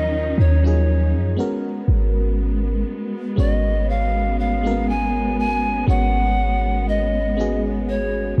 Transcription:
Already playing: D#2 D#3 F3 F#3 C#4 D#4 F4 A#4 D#5
0.38 D#2 C#5
0.63 F#3 C#4 D#4 F4 G#4 C#5
1.15 F#2
1.36 G#3 B3 C#4 F#4 A#4
1.88 G#1
3.36 G#1 G#3 B3 C#4 F#4 C#5 D#5
3.90 F5
4.39 F5
4.63 G#3 A#3 C#4 F#4 A#4
4.71 B3
4.89 G#5
5.39 G#5
5.87 G#1 G#3 B3 C#4 F#4 C#5 F#5
6.89 D#5
7.37 G#3 B3 C#4 F#4 G#4
7.89 C#5

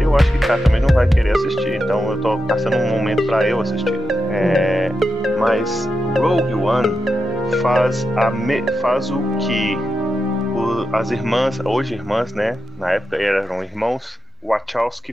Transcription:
Already playing: F1 C3 G#3 F4 A#4
0.20 F1 A#4, kick, clap
0.43 C5, clap
0.66 F1, kick
0.89 F2 C5, kick
1.12 F1, kick
1.35 G3 D#4 G4
1.57 C5
1.81 A#4
2.49 C5
2.72 C5
3.18 F4 G4
3.41 C5
3.87 A#4
4.10 C5
4.55 C5
5.01 C3 G#3 G#4
5.24 C5
5.47 A#4
6.16 C5
6.38 C5
6.84 G#4 A#4
7.07 C5
7.53 A#4
7.76 C5
8.21 C5
8.67 C3 G3 D#4 G4 C5

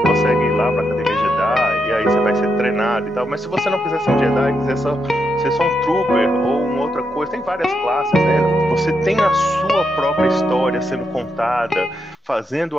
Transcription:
0.04 D#2 D#3 G#3 F#4 B4
1.06 C#5
1.56 D#5
2.05 G#3 F#4 B4
3.58 G#4
4.07 C#2 C#3 B3 F4 C#5
5.10 A#4
5.61 B4
6.09 B3 F4 C#5
7.64 G#4
8.13 D#2 D#3 F#3 D#4 A#4 C#5
9.18 C#5
9.70 D#5
10.18 F#3 D#4 C#5
11.05 C#5
11.72 G#4

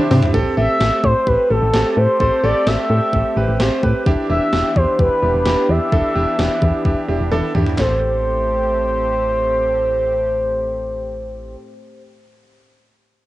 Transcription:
Already playing: C3 C4 D4 E4
0.11 C3 C4 D4 E4 G4 C5 E5, mid tom, open hi-hat
0.22 G3, closed hi-hat, floor tom
0.34 A1 A3 C4 G4 A4, kick
0.57 A1 C4 G4 A4 E5
0.81 A1 C4 G4 A4, snare
1.04 A2 C4 G4 C5, kick
1.27 A1 C4 G4 B4 C5, kick
1.50 A1 C4 G4 A4
1.62 A1
1.74 A1 C4 G4 A4, snare
1.97 A2 C4 G4 A4 C5
2.20 A1 C4 G4 A4 C5, kick
2.44 A1 C4 G4 A4 D5
2.67 A1 C4 G4 A4 E5, snare
2.90 A2 C4 G4 A4
3.13 A1 C4 G4 A4, kick
3.36 A1 C4 G4 B4
3.48 A1
3.60 A1 C4 G4 C5, snare
3.83 A2 C4 G4 B4, kick
4.06 E1 E3 B3 D4 E4 G4, kick
4.30 E1 D4 E4 G4 E5
4.53 E1 D4 E4 G4, snare
4.76 E2 D4 E4 G4 C5, kick
4.99 E1 D4 E4 G4 B4, kick
5.22 E1 D4 E4 G4
5.34 E1
5.46 E1 D4 E4 G4, snare
5.69 E2 D4 E4 G4 E5
5.92 E1 D4 E4 A4, kick
6.15 E1 D4 E4 G4
6.39 E1 D4 E4 G4, snare
6.62 E2 D4 E4 G4, kick
6.85 E1 D4 E4 G4, kick
7.09 E1 D4 E4 G4
7.20 E1
7.32 E1 D4 E4 A4, high tom
7.55 E2 D4 E4 G4, mid tom
7.67 floor tom
7.76 A1 A2 A3 C4 G4 C5, kick, snare, clap
7.81 A4

